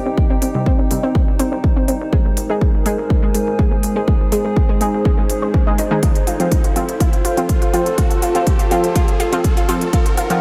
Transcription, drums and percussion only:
0.18 kick
0.42 open hi-hat
0.55 mid tom
0.66 kick, mid tom
0.91 open hi-hat, mid tom
1.15 kick, mid tom
1.39 mid tom, open hi-hat
1.64 kick
1.88 open hi-hat, mid tom
2.13 kick, mid tom
2.37 open hi-hat
2.61 kick
2.86 mid tom, open hi-hat
3.10 kick, mid tom
3.34 open hi-hat
3.47 mid tom
3.59 kick, mid tom
3.83 open hi-hat, mid tom
4.08 kick, mid tom
4.32 mid tom, open hi-hat
4.45 mid tom
4.56 kick
4.81 open hi-hat, mid tom
5.05 kick, mid tom
5.30 open hi-hat
5.54 kick
5.78 mid tom, open hi-hat
6.03 kick, closed hi-hat, mid tom
6.15 closed hi-hat
6.27 mid tom, open hi-hat
6.40 closed hi-hat
6.52 kick, closed hi-hat, mid tom
6.64 closed hi-hat
6.76 open hi-hat, mid tom
6.89 closed hi-hat
7.00 kick, closed hi-hat, mid tom
7.13 closed hi-hat
7.25 open hi-hat, mid tom
7.37 closed hi-hat
7.49 kick, closed hi-hat, mid tom
7.62 closed hi-hat
7.74 mid tom, open hi-hat
7.86 closed hi-hat
7.98 kick, closed hi-hat, mid tom
8.11 closed hi-hat
8.22 open hi-hat, mid tom
8.35 closed hi-hat
8.47 kick, closed hi-hat, mid tom
8.59 closed hi-hat
8.71 open hi-hat, mid tom
8.84 closed hi-hat
8.96 kick, closed hi-hat, mid tom
9.08 closed hi-hat
9.20 mid tom, open hi-hat
9.33 closed hi-hat
9.44 kick, closed hi-hat, mid tom
9.57 closed hi-hat
9.69 open hi-hat, mid tom
9.81 closed hi-hat
9.93 kick, closed hi-hat, mid tom
10.06 closed hi-hat, mid tom
10.17 open hi-hat, mid tom
10.30 closed hi-hat, mid tom

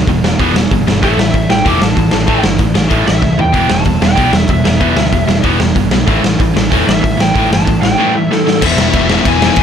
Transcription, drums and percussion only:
0.07 kick, open hi-hat
0.24 snare
0.40 kick, open hi-hat
0.56 snare
0.71 kick, open hi-hat
0.88 snare
1.03 kick, open hi-hat
1.19 snare
1.34 kick, open hi-hat
1.50 snare
1.66 kick, open hi-hat
1.82 snare
1.97 kick, open hi-hat
2.11 snare
2.27 kick, open hi-hat
2.44 snare
2.58 kick, open hi-hat
2.75 snare
2.90 kick, open hi-hat
3.08 snare
3.22 kick, snare
3.39 floor tom
3.53 kick, open hi-hat
3.70 snare
3.85 kick, open hi-hat
4.02 snare
4.17 kick, open hi-hat
4.33 snare
4.48 kick, open hi-hat
4.65 snare
4.81 kick, open hi-hat
4.97 snare
5.13 kick, open hi-hat
5.29 snare
5.43 kick, open hi-hat
5.60 snare
5.76 kick, open hi-hat
5.91 snare
6.08 kick, open hi-hat
6.24 snare
6.40 kick, open hi-hat
6.57 snare
6.72 kick, open hi-hat
6.89 snare
7.04 kick, open hi-hat
7.20 snare
7.36 kick, open hi-hat
7.53 snare
7.67 kick, open hi-hat
7.83 snare
8.31 snare
8.47 snare
8.62 kick, crash
8.78 snare
8.93 kick, crash
9.09 snare
9.25 kick, crash
9.42 snare
9.56 kick, crash

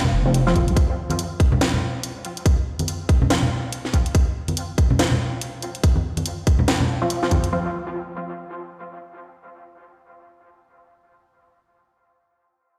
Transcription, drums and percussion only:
0.05 low conga
0.34 closed hi-hat
0.47 snare
0.55 kick, closed hi-hat, high conga
0.68 closed hi-hat
0.77 kick, closed hi-hat
1.10 closed hi-hat, high conga
1.19 closed hi-hat
1.40 kick, closed hi-hat
1.52 low conga
1.61 snare, closed hi-hat
1.74 low conga
2.03 closed hi-hat
2.25 closed hi-hat
2.37 closed hi-hat
2.46 kick, closed hi-hat
2.79 closed hi-hat, high conga
2.88 closed hi-hat
3.09 kick, closed hi-hat
3.22 low conga
3.30 snare, closed hi-hat
3.43 low conga
3.72 closed hi-hat
3.85 snare
3.94 kick, closed hi-hat
4.06 closed hi-hat
4.15 kick, closed hi-hat
4.48 closed hi-hat, high conga
4.57 closed hi-hat
4.78 kick, closed hi-hat
4.90 low conga
4.99 snare, closed hi-hat
5.11 low conga
5.41 closed hi-hat
5.62 closed hi-hat
5.75 closed hi-hat
5.84 kick, closed hi-hat
5.96 high conga
6.17 closed hi-hat, high conga
6.26 closed hi-hat
6.47 kick, closed hi-hat
6.59 low conga
6.68 snare, closed hi-hat
6.80 low conga
7.10 closed hi-hat
7.23 snare
7.31 kick, closed hi-hat, high conga
7.44 closed hi-hat

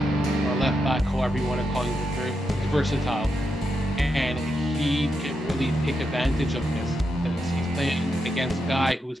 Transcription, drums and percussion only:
0.24 tambourine, crash
1.00 kick, open hi-hat
1.37 open hi-hat
1.75 open hi-hat
2.12 open hi-hat
2.49 snare, open hi-hat
2.87 open hi-hat
3.25 kick, open hi-hat
3.61 open hi-hat
3.99 kick, open hi-hat
4.38 open hi-hat
4.75 open hi-hat
5.12 open hi-hat
5.49 snare, open hi-hat
5.87 open hi-hat
6.25 kick, open hi-hat
6.62 open hi-hat
7.00 kick, open hi-hat
7.37 open hi-hat
7.75 open hi-hat
8.13 open hi-hat
8.50 snare, open hi-hat
8.86 open hi-hat

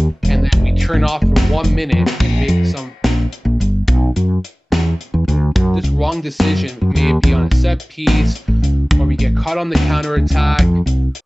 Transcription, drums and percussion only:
0.25 closed hi-hat
0.52 kick, closed hi-hat
0.80 closed hi-hat
1.08 closed hi-hat
1.36 kick, snare, closed hi-hat
1.64 closed hi-hat
1.92 high tom
2.06 snare
2.20 kick, crash
2.48 closed hi-hat
2.77 closed hi-hat
3.04 snare, closed hi-hat
3.33 closed hi-hat
3.61 closed hi-hat
3.88 kick, closed hi-hat
4.16 closed hi-hat
4.44 closed hi-hat
4.72 snare, closed hi-hat
5.01 closed hi-hat
5.28 closed hi-hat
5.56 kick, closed hi-hat
5.84 closed hi-hat
6.12 closed hi-hat
6.40 snare, closed hi-hat
6.68 closed hi-hat
6.96 closed hi-hat
7.24 kick, closed hi-hat
7.51 kick, closed hi-hat
7.80 closed hi-hat
8.07 snare, closed hi-hat
8.35 closed hi-hat
8.64 closed hi-hat
8.91 kick, closed hi-hat
9.19 closed hi-hat
9.47 closed hi-hat
9.75 snare, closed hi-hat
10.03 closed hi-hat
10.31 closed hi-hat
10.59 kick, closed hi-hat
10.87 closed hi-hat
11.15 closed hi-hat

